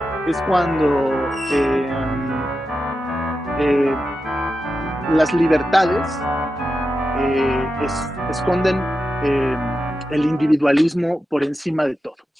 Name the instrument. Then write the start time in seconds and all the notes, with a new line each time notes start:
pipe organ
Already playing: C#2 C#3 E5
0.12 G4
0.31 D2 D3 F#4 D5
0.50 C#5
0.71 B4
0.90 A4
1.09 C#2 C#3 E4 C#5
1.49 B1 B2 D5
1.89 A1 A2 C#4 E5
2.28 C#2 C#3 B4
2.47 C#5
2.68 D2 D3 B3 D5
3.06 E2 E3 C#5
3.46 B1 B2 D4 D5
3.85 C#2 C#3 E5
4.05 F#5
4.24 D2 D3 E4 G5
4.63 A1 A2 D4
4.82 B1 B2
5.03 C#2 C#3 C#4 A5
5.22 B3
5.42 B1 B2 C#4
5.61 D4
5.80 E2 E3 C#4 E5
6.20 D2 D3 F#5
6.58 F1 F2 B3 G#5
6.97 D5
7.16 F5
7.36 F#1 F#2 A#3 F#5
7.76 G1 G2 E5
8.16 B1 B2 B3 D5
8.36 C#4
8.57 D4
8.77 E4
8.98 F#4
9.37 E4
9.57 D4
9.77 C#4
10.18 B3
10.37 A3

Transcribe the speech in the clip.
es cuando eh, eh, las libertades eh, es- esconden eh, el individualismo por encima de todo.